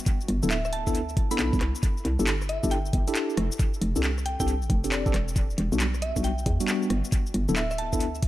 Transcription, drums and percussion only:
0.06 kick loud
0.06 closed hi-hat medium
0.06 shaker medium
0.21 shaker soft
0.28 closed hi-hat loud
0.43 shaker medium
0.51 clap loud
0.51 closed hi-hat medium
0.51 shaker medium
0.65 cross-stick soft
0.65 shaker soft
0.73 closed hi-hat loud
0.87 kick medium
0.87 shaker medium
0.95 closed hi-hat medium
0.95 shaker soft
1.09 shaker soft
1.17 kick loud
1.17 closed hi-hat loud
1.31 closed hi-hat medium
1.31 shaker medium
1.39 clap loud
1.39 closed hi-hat medium
1.39 shaker soft
1.53 kick loud
1.53 shaker soft
1.61 cross-stick medium
1.61 clap medium
1.61 closed hi-hat loud
1.75 shaker medium
1.83 kick loud
1.83 closed hi-hat medium
1.83 shaker medium
1.97 shaker soft
2.05 closed hi-hat loud
2.19 shaker medium
2.27 clap loud
2.27 closed hi-hat medium
2.27 shaker medium
2.42 cross-stick soft
2.42 shaker soft
2.49 closed hi-hat loud
2.63 kick medium
2.63 shaker medium
2.71 closed hi-hat medium
2.71 shaker soft
2.86 shaker soft
2.93 kick loud
2.93 closed hi-hat loud
3.08 closed hi-hat medium
3.08 shaker medium
3.15 clap loud
3.15 closed hi-hat medium
3.15 shaker soft
3.30 shaker soft
3.37 cross-stick medium
3.37 closed hi-hat loud
3.52 shaker medium
3.59 kick loud
3.59 closed hi-hat medium
3.59 shaker medium
3.74 shaker soft
3.82 closed hi-hat loud
3.96 shaker medium
4.04 clap loud
4.04 closed hi-hat medium
4.04 shaker medium
4.18 cross-stick soft
4.18 shaker soft
4.26 closed hi-hat loud
4.40 kick medium
4.40 shaker medium
4.48 closed hi-hat medium
4.48 shaker medium
4.62 shaker soft
4.70 kick loud
4.70 closed hi-hat loud
4.84 closed hi-hat medium
4.84 shaker medium
4.92 clap loud
4.92 closed hi-hat medium
4.92 shaker medium
5.06 kick loud
5.06 shaker soft
5.14 cross-stick medium
5.14 clap medium
5.14 closed hi-hat loud
5.28 shaker medium
5.36 kick loud
5.36 closed hi-hat medium
5.36 shaker medium
5.50 shaker soft
5.58 closed hi-hat loud
5.72 shaker medium
5.80 clap loud
5.80 closed hi-hat medium
5.80 shaker medium
5.94 cross-stick soft
5.94 shaker soft
6.02 closed hi-hat loud
6.16 kick medium
6.16 shaker medium
6.24 closed hi-hat medium
6.24 shaker medium
6.38 shaker soft
6.46 kick loud
6.46 closed hi-hat loud
6.60 closed hi-hat medium
6.60 shaker medium
6.68 clap loud
6.68 closed hi-hat medium
6.68 shaker medium
6.83 shaker soft
6.90 cross-stick medium
6.90 closed hi-hat loud
7.04 shaker medium
7.12 kick loud
7.12 closed hi-hat medium
7.12 shaker medium
7.27 shaker soft
7.34 closed hi-hat loud
7.49 shaker medium
7.56 clap loud
7.56 closed hi-hat medium
7.56 shaker medium
7.71 cross-stick soft
7.71 shaker soft
7.78 closed hi-hat loud
7.93 kick medium
7.93 shaker medium
8.00 closed hi-hat medium
8.00 shaker medium
8.15 shaker soft
8.23 kick loud
8.23 closed hi-hat loud

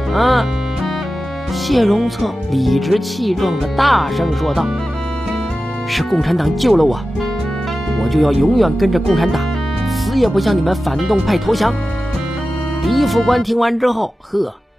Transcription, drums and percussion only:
0.05 closed hi-hat soft
0.29 closed hi-hat soft
0.52 kick soft
0.52 closed hi-hat soft
0.76 kick medium
0.76 cross-stick medium
0.76 closed hi-hat medium
1.00 closed hi-hat soft
1.24 closed hi-hat soft
1.47 kick medium
1.47 cross-stick medium
1.47 closed hi-hat soft
1.71 kick medium
1.71 closed hi-hat soft
1.95 closed hi-hat soft
2.18 cross-stick medium
2.18 closed hi-hat soft
2.42 kick medium
2.42 closed hi-hat soft
2.66 kick medium
2.66 closed hi-hat medium
2.90 cross-stick medium
2.90 closed hi-hat soft
3.14 closed hi-hat soft
3.37 kick medium
3.37 closed hi-hat soft
3.60 kick medium
3.60 cross-stick medium
3.60 closed hi-hat medium
3.84 closed hi-hat soft
4.08 closed hi-hat soft
4.31 kick soft
4.31 closed hi-hat soft
4.55 kick medium
4.55 cross-stick medium
4.55 closed hi-hat medium
4.78 closed hi-hat soft
5.03 closed hi-hat soft
5.26 kick medium
5.26 cross-stick medium
5.26 closed hi-hat soft
5.50 kick medium
5.50 closed hi-hat medium
5.74 closed hi-hat soft
5.97 cross-stick medium
5.97 closed hi-hat soft
6.21 kick medium
6.21 closed hi-hat soft
6.44 kick medium
6.44 closed hi-hat medium
6.68 cross-stick medium
6.68 closed hi-hat soft
6.92 closed hi-hat soft
7.15 kick medium
7.15 closed hi-hat soft
7.39 kick medium
7.39 cross-stick medium
7.39 closed hi-hat medium
7.62 closed hi-hat soft
7.86 closed hi-hat soft
8.09 kick medium
8.09 closed hi-hat soft
8.33 kick medium
8.33 cross-stick medium
8.33 closed hi-hat medium
8.57 closed hi-hat soft
8.81 closed hi-hat soft
9.05 kick medium
9.05 cross-stick medium
9.05 closed hi-hat soft
9.28 kick medium
9.28 closed hi-hat medium
9.52 closed hi-hat soft
9.76 cross-stick medium
9.76 closed hi-hat soft
9.99 kick medium
9.99 closed hi-hat soft
10.23 kick medium
10.23 closed hi-hat medium
10.47 cross-stick medium
10.47 closed hi-hat soft
10.71 closed hi-hat soft
10.94 kick medium
10.94 closed hi-hat soft
11.18 kick medium
11.18 cross-stick medium
11.18 closed hi-hat medium
11.42 closed hi-hat soft
11.65 closed hi-hat soft
11.89 kick medium
11.89 closed hi-hat soft
12.13 kick medium
12.13 cross-stick medium
12.13 closed hi-hat medium
12.36 closed hi-hat soft
12.60 closed hi-hat soft
12.83 kick medium
12.83 cross-stick medium
12.83 closed hi-hat soft
13.07 kick medium
13.07 closed hi-hat medium
13.31 closed hi-hat soft

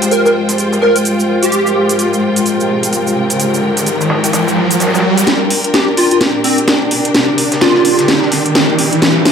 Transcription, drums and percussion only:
0.02 snare soft
0.02 closed hi-hat medium
0.02 cabasa medium
0.11 closed hi-hat medium
0.11 closed hi-hat soft
0.11 cabasa medium
0.25 snare soft
0.25 cabasa soft
0.35 closed hi-hat medium
0.49 snare soft
0.49 closed hi-hat medium
0.49 cabasa medium
0.58 closed hi-hat medium
0.58 closed hi-hat soft
0.58 cabasa medium
0.72 snare soft
0.72 cabasa soft
0.82 snare soft
0.82 closed hi-hat medium
0.96 closed hi-hat medium
0.96 cabasa medium
1.05 closed hi-hat medium
1.05 cabasa medium
1.20 cabasa soft
1.29 closed hi-hat medium
1.43 closed hi-hat medium
1.43 cabasa medium
1.52 closed hi-hat medium
1.52 cabasa medium
1.67 cabasa soft
1.75 closed hi-hat medium
1.89 closed hi-hat medium
1.89 cabasa medium
1.99 closed hi-hat medium
1.99 cabasa medium
2.14 cabasa soft
2.22 closed hi-hat medium
2.36 closed hi-hat medium
2.36 cabasa medium
2.46 closed hi-hat medium
2.46 closed hi-hat soft
2.46 cabasa medium
2.60 cabasa soft
2.69 closed hi-hat medium
2.83 closed hi-hat medium
2.83 cabasa medium
2.93 closed hi-hat medium
2.93 cabasa medium
3.07 cabasa soft
3.16 closed hi-hat medium
3.30 closed hi-hat medium
3.30 closed hi-hat soft
3.30 cabasa medium
3.40 closed hi-hat medium
3.40 cabasa medium
3.54 cabasa soft
3.63 closed hi-hat medium
3.77 snare soft
3.77 closed hi-hat medium
3.77 cabasa medium
3.86 closed hi-hat medium
3.86 cabasa medium
4.00 snare soft
4.00 cabasa soft
4.10 snare loud
4.10 closed hi-hat medium
4.24 snare soft
4.24 closed hi-hat medium
4.24 cabasa medium
4.33 snare medium
4.33 closed hi-hat medium
4.33 cabasa medium
4.47 snare soft
4.47 cabasa soft
4.57 snare soft
4.57 closed hi-hat medium
4.71 closed hi-hat medium
4.71 cabasa medium
4.80 snare medium
4.80 closed hi-hat medium
4.80 cabasa medium
4.87 snare medium
4.87 closed hi-hat medium
4.94 snare medium
4.94 closed hi-hat medium
4.94 cabasa soft
4.99 snare medium
4.99 closed hi-hat medium
5.04 closed hi-hat medium
5.18 closed hi-hat medium
5.18 cabasa medium
5.27 snare soft
5.27 closed hi-hat medium
5.50 closed hi-hat medium
5.50 open hi-hat loud
5.64 closed hi-hat medium
5.74 snare medium
5.74 snare loud
5.74 closed hi-hat medium
5.97 closed hi-hat medium
5.97 open hi-hat loud
6.11 closed hi-hat medium
6.21 snare soft
6.21 closed hi-hat medium
6.44 closed hi-hat medium
6.44 open hi-hat loud
6.58 closed hi-hat medium
6.68 snare loud
6.68 snare medium
6.68 closed hi-hat medium
6.91 closed hi-hat medium
6.91 open hi-hat loud
7.05 closed hi-hat soft
7.05 closed hi-hat medium
7.14 snare medium
7.14 closed hi-hat medium
7.38 closed hi-hat medium
7.38 open hi-hat loud
7.52 snare soft
7.52 closed hi-hat medium
7.61 snare loud
7.61 snare medium
7.61 closed hi-hat medium
7.75 snare soft
7.85 closed hi-hat medium
7.85 open hi-hat loud
7.99 snare soft
7.99 closed hi-hat medium
8.08 snare medium
8.08 closed hi-hat medium
8.22 snare soft
8.32 snare medium
8.32 closed hi-hat medium
8.32 open hi-hat loud
8.46 closed hi-hat medium
8.55 snare loud
8.55 snare medium
8.55 closed hi-hat medium
8.79 closed hi-hat medium
8.79 open hi-hat loud
8.93 closed hi-hat medium
9.02 snare medium
9.02 closed hi-hat medium
9.25 snare medium
9.25 closed hi-hat medium
9.25 open hi-hat loud

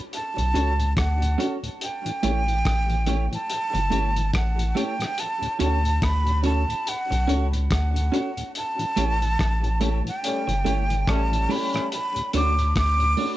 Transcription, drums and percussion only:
0.13 closed hi-hat medium
0.38 closed hi-hat soft
0.55 closed hi-hat medium
0.80 closed hi-hat medium
0.97 kick loud
0.97 cross-stick loud
0.97 closed hi-hat medium
1.22 closed hi-hat medium
1.40 closed hi-hat medium
1.64 closed hi-hat medium
1.81 closed hi-hat medium
2.06 closed hi-hat medium
2.23 closed hi-hat medium
2.48 closed hi-hat soft
2.65 kick loud
2.65 cross-stick loud
2.65 closed hi-hat medium
2.90 closed hi-hat soft
3.06 closed hi-hat medium
3.33 closed hi-hat medium
3.50 closed hi-hat medium
3.75 closed hi-hat medium
3.92 closed hi-hat medium
4.16 closed hi-hat medium
4.34 kick loud
4.34 cross-stick loud
4.34 closed hi-hat loud
4.59 closed hi-hat medium
4.77 closed hi-hat medium
5.00 cross-stick medium
5.00 closed hi-hat medium
5.18 closed hi-hat medium
5.43 closed hi-hat medium
5.60 closed hi-hat medium
5.85 closed hi-hat medium
6.02 kick loud
6.02 cross-stick loud
6.02 closed hi-hat medium
6.27 closed hi-hat soft
6.44 closed hi-hat medium
6.70 closed hi-hat soft
6.87 closed hi-hat medium
7.12 closed hi-hat medium
7.29 closed hi-hat medium
7.53 closed hi-hat medium
7.71 kick loud
7.71 cross-stick loud
7.71 closed hi-hat medium
7.96 closed hi-hat medium
8.14 closed hi-hat medium
8.37 closed hi-hat medium
8.55 closed hi-hat medium
8.79 closed hi-hat medium
8.97 closed hi-hat medium
9.22 closed hi-hat medium
9.39 kick loud
9.39 cross-stick loud
9.39 closed hi-hat medium
9.64 closed hi-hat soft
9.81 closed hi-hat medium
10.07 closed hi-hat medium
10.24 closed hi-hat medium
10.49 closed hi-hat medium
10.66 closed hi-hat medium
10.90 closed hi-hat medium
11.07 kick loud
11.07 cross-stick loud
11.07 closed hi-hat loud
11.33 closed hi-hat medium
11.51 open hi-hat medium
11.74 cross-stick medium
11.74 closed hi-hat medium
11.92 closed hi-hat medium
12.16 closed hi-hat medium
12.33 closed hi-hat medium
12.59 closed hi-hat medium
12.76 kick loud
12.76 cross-stick loud
12.76 closed hi-hat medium
13.00 closed hi-hat soft
13.17 open hi-hat medium

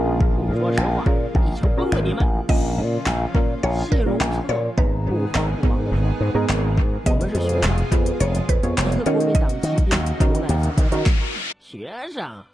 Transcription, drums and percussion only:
0.20 kick loud
0.78 finger snap loud
1.06 kick loud
1.35 kick loud
1.63 kick medium
1.92 finger snap loud
2.20 kick medium
2.49 kick loud
2.49 crash medium
3.06 snare medium
3.06 clap loud
3.35 kick loud
3.92 kick medium
4.21 snare medium
4.21 clap loud
4.78 kick loud
5.35 snare medium
5.35 clap loud
5.63 kick loud
6.49 snare loud
6.49 clap loud
6.77 kick medium
7.06 kick loud
7.06 closed hi-hat medium
7.21 closed hi-hat medium
7.35 closed hi-hat medium
7.49 closed hi-hat medium
7.63 snare medium
7.63 clap loud
7.63 closed hi-hat medium
7.78 closed hi-hat medium
7.92 kick loud
7.92 closed hi-hat medium
8.06 closed hi-hat medium
8.20 closed hi-hat medium
8.35 closed hi-hat medium
8.49 kick medium
8.49 closed hi-hat medium
8.63 closed hi-hat medium
8.77 snare loud
8.77 clap loud
8.77 closed hi-hat medium
8.92 closed hi-hat soft
9.06 closed hi-hat medium
9.20 closed hi-hat medium
9.35 kick loud
9.35 closed hi-hat medium
9.49 closed hi-hat medium
9.63 closed hi-hat medium
9.78 kick medium
9.78 closed hi-hat medium
9.92 snare medium
9.92 clap loud
9.92 closed hi-hat medium
10.06 closed hi-hat medium
10.20 kick loud
10.20 closed hi-hat medium
10.35 closed hi-hat medium
10.49 closed hi-hat medium
10.63 closed hi-hat medium
10.78 kick medium
10.78 closed hi-hat medium
10.92 closed hi-hat medium
11.06 kick loud
11.06 snare medium

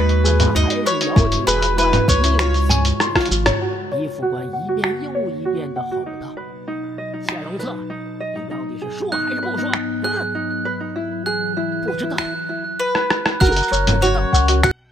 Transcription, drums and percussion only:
0.09 closed hi-hat soft
0.25 shaker medium
0.40 closed hi-hat medium
0.40 mid tom medium
0.40 shaker soft
0.56 shaker soft
0.70 closed hi-hat soft
0.86 shaker medium
1.01 closed hi-hat soft
1.01 shaker soft
1.16 kick loud
1.16 mid tom medium
1.16 shaker soft
1.32 closed hi-hat soft
1.32 shaker soft
1.48 shaker medium
1.62 closed hi-hat medium
1.62 shaker soft
1.79 shaker soft
1.93 closed hi-hat soft
1.93 mid tom medium
1.93 shaker soft
2.08 kick medium
2.08 shaker medium
2.24 closed hi-hat medium
2.24 shaker soft
2.39 finger snap medium
2.39 shaker soft
2.54 closed hi-hat soft
2.54 shaker soft
2.69 mid tom medium
2.69 shaker medium
2.85 closed hi-hat medium
2.85 shaker soft
3.00 cross-stick medium
3.00 shaker soft
3.15 kick medium
3.15 cross-stick medium
3.15 closed hi-hat soft
3.21 closed hi-hat soft
3.25 closed hi-hat soft
3.31 shaker medium
3.46 cross-stick medium
3.46 closed hi-hat medium
3.46 mid tom medium
3.46 shaker soft
4.84 finger snap medium
7.29 finger snap medium
9.73 finger snap medium
12.18 finger snap medium
12.95 cross-stick soft
13.10 cross-stick medium
13.26 cross-stick medium
13.41 kick loud
13.41 shaker soft
13.52 shaker soft
13.56 closed hi-hat soft
13.56 shaker soft
13.62 shaker soft
13.73 shaker medium
13.87 closed hi-hat medium
13.87 mid tom medium
13.87 shaker soft
14.03 shaker soft
14.33 kick medium
14.33 shaker medium
14.48 closed hi-hat medium
14.48 shaker soft
14.63 finger snap medium
14.63 kick loud
14.63 mid tom medium
14.63 shaker soft

